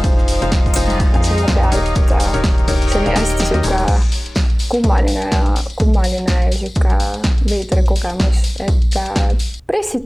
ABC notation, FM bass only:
X:1
M:4/4
L:1/16
Q:"Swing 16ths" 1/4=125
K:Ebmix
V:1 name="FM bass" clef=bass
F,,,3 F,,,3 F,,,3 F,,3 F,,2 E,,,2 | E,,,3 E,,,3 E,,,3 E,,, E,,,3 E,, E,,,2 | z16 | z16 |
z16 |]